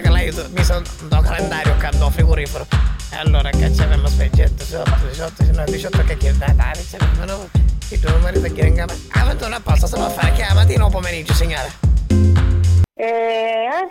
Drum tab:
HH |xxo-xxoxxxooxxox|xxo-xxoxxxooxxox|xxo-xxoxxxooxxox|xxo-xxoxxxooxxox|
CP |----x-------x---|----x-------x---|----x-------x---|----x-------x---|
BD |o---o---o---o---|o---o---o---o---|o---o---o---o---|o---o---o---o---|

HH |xxo-xxoxxxooxxox|xxo-xxoxxxooxxox|
CP |----x-------x---|----x-------x---|
BD |o---o---o---o---|o---o---o---o---|